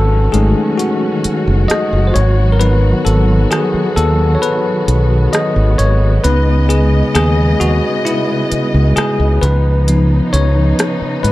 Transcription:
Already playing: G#1 D#3 F#3 C#4 F#4 A4 B4
0.32 G#1 G#3 A3 D#4 G#4, closed hi-hat
0.78 F#4, closed hi-hat
1.24 muted fingered electric bass stroke, closed hi-hat
1.47 F#1
1.68 D#5, cross-stick, closed hi-hat
1.93 F#1
2.07 C5
2.14 G#1 B3 C#5, closed hi-hat
2.52 A#4
2.60 F#3 B3 D#4 B4, closed hi-hat
3.05 G#1 A4, closed hi-hat
3.51 G#4, cross-stick, closed hi-hat
3.74 muted fingered electric bass stroke
3.96 D#2 A4, closed hi-hat
4.35 C#5
4.42 B4, closed hi-hat
4.88 B1, closed hi-hat
5.33 D#5, cross-stick, closed hi-hat
5.56 G#1
5.78 G#1 C#5, closed hi-hat
6.24 C#2 C#3 G#3 B3 D#4 B4 D#5, closed hi-hat
6.69 G#4, closed hi-hat
7.15 D#2 G#4, cross-stick, closed hi-hat
7.60 D#2 F#4, closed hi-hat
8.05 E4, closed hi-hat
8.52 muted fingered electric bass stroke, closed hi-hat
8.74 C#2
8.96 G#4, muted fingered electric bass stroke, cross-stick, closed hi-hat
9.20 C#2
9.41 C#2 C#3 F3 D#4 B4, closed hi-hat
9.88 F3 B3 D#4, closed hi-hat
10.33 C#2 C#5, closed hi-hat
10.79 cross-stick, closed hi-hat
11.02 muted fingered electric bass stroke
11.23 G#2 B4, closed hi-hat

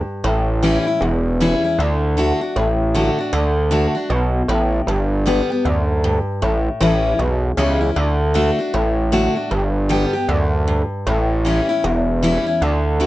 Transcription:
Already playing: G2
0.24 A1 A2
0.62 E3 G3 C#4 E4
0.87 C#4 E4
1.01 E1 E2
1.40 E3 G3 C#4 E4
1.64 C#4 E4
1.79 D2 D3
2.17 D3 A3 D4 F#4
2.41 D4 F#4
2.56 A1 A2
2.94 D3 A3 D4 F#4
3.19 D4 F#4
3.33 D2 D3
3.71 D3 A3 D4 F#4
3.95 D4 F#4
4.10 B1 B2
4.48 A1 A2
4.87 G1 G2
5.26 D3 G3 B3 G4
5.50 B3 G4
5.65 D2 F#2
6.04 G2
6.42 A1 A2
6.80 A1 E3 G3 C#4 E4
7.19 B1 E2
7.57 C#2 E3 G3 C#4 E4
7.81 C#4 E4
7.96 D2 D3
8.34 D3 A3 D4 F#4
8.59 D4 F#4
8.74 A1 A2
9.12 D3 A3 D4 F#4
9.35 D4 F#4
9.51 G1 G2
9.89 D3 G3 B3 G4
10.13 B3 G4
10.29 D2 F#2
10.68 G2
11.07 A1 A2
11.45 E3 G3 C#4 E4
11.69 C#4 E4
11.84 E1 E2
12.23 E3 G3 C#4 E4
12.46 C#4 E4
12.61 D2 D3
13.00 D3 A3 D4 F#4

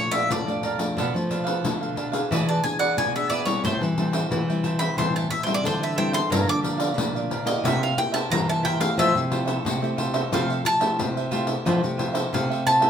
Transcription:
Already playing: A#2 F3 A3 D4 C#5
0.11 D5 E5 F5 A5, pandeiro
0.30 F2 A2 D5, pandeiro
0.47 F3 A3 D4 D5 F5 A5, pandeiro
0.63 A#4 D5 F5 A5, pandeiro
0.78 F3 A3 D4 D5 F5 A5, pandeiro
0.97 B2 D4 A4 B4 F5, pandeiro
1.15 F3 A3 D4, muted cavaquinho stroke, pandeiro
1.29 D4 A4 B4 F5, pandeiro
1.44 A4 B4 F5, pandeiro
1.64 B2 D3 F3 A3 D4, pandeiro
1.81 A4 B4 F5, pandeiro
1.96 D4 A4 B4 F5, pandeiro
2.12 B3 D4 G#4 A4 B4 F5, pandeiro
2.31 E3 E4 G#4 B4 D5, pandeiro
2.48 G#4 B4 D5 A5, pandeiro
2.64 B3 D4 G#4 G#5, muted cavaquinho stroke, pandeiro
2.79 G#4 B4 D5 F#5, pandeiro
2.97 B2 G#5, pandeiro
3.15 B3 D4 G#4 B4 D5 E5, pandeiro
3.30 E4 G#4 B4 D5, pandeiro
3.46 G3 C4 E4 G#4 B4 C#5 D5, pandeiro
3.65 A2 A4 C5 E5 G5, pandeiro
3.81 E3 G3 C4 E4, muted cavaquinho stroke, pandeiro
3.98 G3 C4 E4 A4 C5 E5 G5, pandeiro
4.13 C5 E5 G5, pandeiro
4.32 E3, pandeiro
4.49 G3 C4 E4 C5 E5 G5, pandeiro
4.63 A4 C5 E5 G5, pandeiro
4.79 C5 E5 G5 B5, pandeiro
4.97 A2 E3 G3 C4 E4 A4 C5 E5 G5 C6, pandeiro
5.15 C5 E5 G5 A5, pandeiro
5.30 E5, muted cavaquinho stroke, pandeiro
5.43 G3 C4 E4 C5 E5 G5, pandeiro
5.48 C5
5.54 D5
5.63 D3 E3 C5, pandeiro
5.81 C5 E5 G5, pandeiro
5.96 G3 C4 E4 A4 C5 E5 G5, pandeiro
6.12 C5 E5 G5 C6, pandeiro
6.30 G2 F3 A#3 D4 G4 A#4 D5 F5 A#5, pandeiro
6.47 D3 D6, muted cavaquinho stroke, pandeiro
6.62 F3 A#3 D4 G4 A#4 D5 F5, pandeiro
6.77 A#4 D5 F5, pandeiro
6.97 A#2 D3 F3 A#3 D4, pandeiro
7.15 A#4 D5 F5, pandeiro
7.30 G4 A#4 D5 F5, pandeiro
7.45 A#3 E4 G4 A#4 D5 D#5 F5, pandeiro
7.64 C3 E4 A#4 C5 E5, pandeiro
7.83 A#4 C5 E5 F5, pandeiro
7.97 A#3 E4 G4 G5, muted cavaquinho stroke, pandeiro
8.12 A#4 C5 E5 A5, pandeiro
8.30 G2 E3 A#3 E4 G4 A#5, pandeiro
8.49 A#4 C5 E5 A5, pandeiro
8.63 E4 A#4 C5 E5 G5, pandeiro
8.79 A3 E4 G4 A#4 C5 E5 F5, pandeiro
8.98 F3 F4 A4 C5 E5, pandeiro
9.15 C3, pandeiro
9.31 A3 E4 F4 G4 A4 C5 E5, pandeiro
9.45 A4 C5 E5, pandeiro
9.65 C3, pandeiro
9.82 A3 E4 G4 A4 C5 E5, pandeiro
9.97 F4 A4 C5 E5, pandeiro
10.14 A4 C5 E5, pandeiro
10.31 C3 F3 A3 F4 G4 A4 C5 E5 F5, pandeiro
10.50 A4 C5 E5, pandeiro
10.64 A5, muted cavaquinho stroke, pandeiro
10.80 A3 E4 G4 A4 C5 E5, pandeiro
10.99 C3, pandeiro
11.17 A4 C5 E5, pandeiro
11.31 A3 E4 F4 G4 A4 C5 E5, pandeiro
11.47 A4 C5 E5, pandeiro
11.65 F3 F4 A4 C5 E5, pandeiro
11.83 C3 A3 E4 G4, muted cavaquinho stroke, pandeiro
11.97 F4 A4 C5 E5, pandeiro
12.13 A4 C5 E5, pandeiro
12.33 C3 A3 G4 F5, pandeiro
12.49 A4 C5 E5, pandeiro
12.65 F4 A4 C5 E5 A5, pandeiro
12.80 A3 E4 G4 A4 C5 E5, pandeiro

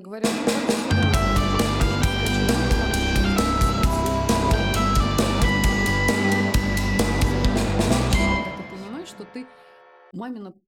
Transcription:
0.24 snare
0.47 snare
0.69 snare
0.91 G5, mid tom
1.03 mid tom
1.14 G1 G2 E5, kick, ride
1.36 G1 D3 D5, kick, ride
1.55 G1 G3 D5, ride
1.60 snare
1.80 G1 B3 F5, kick, ride
2.02 G1 G4 G5, kick, ride
2.25 G1 B3, ride
2.47 B1 G4, snare, ride
2.70 C1 C2, kick, ride
2.91 C1 C2 G5, ride
3.16 G2, kick, ride
3.25 F5
3.37 C1 G2 E5, snare, ride
3.61 C1 C3, kick, ride
3.83 C1 E4, kick, ride
4.05 C1 C3, ride
4.29 C1 E4, snare, ride
4.51 G1 G2 G5, kick, ride
4.74 G1 G2 E5, ride
4.95 G1 D3, kick, ride
5.00 D5
5.18 G1 G3, snare, ride
5.22 D5
5.41 G1 B3 B5, kick, ride
5.63 G1 G4, kick, ride
5.86 G1 B3, ride
6.08 G2 G4, snare, ride
6.32 D4, ride
6.54 G1 G2, kick, ride
6.77 D3, ride
6.98 G1 G3, snare, ride
7.21 G1 B3, kick, ride
7.44 G1 G4, kick
7.56 snare
7.67 G1 B3
7.79 snare
7.88 B1 G4, snare
8.12 C1 C2 G2 C3 G3 E4 C6, kick, crash

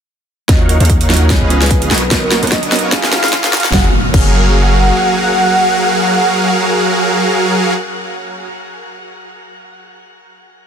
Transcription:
0.48 D#2 F3 A#3 C#4 D#4 F#4 A#4 C#5 D#5 F5 F#5, kick, snare, closed hi-hat, riser
0.69 D#5, closed hi-hat
0.79 D#2 F3 A#3 C#4 D#4 G#4 A#4 C#5 F5 F#5, closed hi-hat
0.85 closed hi-hat
0.90 kick, closed hi-hat
1.01 closed hi-hat
1.09 F3 A#3 C#4 D#4 F#4, snare, closed hi-hat
1.14 closed hi-hat
1.17 closed hi-hat
1.29 F3 B3 C#4 D#4 G#4 C#5, kick, snare, closed hi-hat
1.41 C#2 C#4 G#4 B4 D#5 F5
1.49 F3 B3 C#4 D#4 G#4, closed hi-hat
1.62 B4, snare, closed hi-hat
1.66 closed hi-hat
1.71 kick, closed hi-hat
1.81 F3 B3 C#4 D#4 G#4, closed hi-hat
1.91 B1 B3 F#4 A#4 B4 C#5 D#5, snare, closed hi-hat
1.95 closed hi-hat
1.98 closed hi-hat
2.10 B1 F#3 B3 C#4 D#4 F#4 A#4 C#5 D#5, kick, snare, closed hi-hat
2.22 A#4
2.31 snare, closed hi-hat
2.42 B1 F#3 B3 C#4 D#4 F#4 A#4 B4 C#5 D#5, closed hi-hat
2.47 closed hi-hat
2.52 D#5, kick, snare, closed hi-hat
2.63 closed hi-hat
2.71 F#3 B3 C#4 D#4 A#4, snare, closed hi-hat
2.76 closed hi-hat
2.79 closed hi-hat
2.83 F5
2.91 F#3 A#3 C#4 F4 G#4, kick, snare, closed hi-hat
3.03 F#1 F#3 F#4 G#4 A#4 F5, snare
3.12 F#3 A#3 C#4 F4 G#4, snare, closed hi-hat
3.24 snare, closed hi-hat
3.28 closed hi-hat
3.33 kick, snare, closed hi-hat
3.43 F#3 A#3 C#4 F4 G#4, snare, closed hi-hat
3.53 F#1 F#3 F#4 G#4 A#4 F5, snare, closed hi-hat
3.57 closed hi-hat
3.60 closed hi-hat
3.64 snare
3.70 F#1 F#3 A#3 C#4 F#4 G#4 A#4 F5 F#5, kick, snare, impact
3.75 G#4 F5
4.11 F#1 F#3 A#3 C#4 F#4 G#4 A#4 F5 F#5, kick, crash
4.15 G#4 C#5

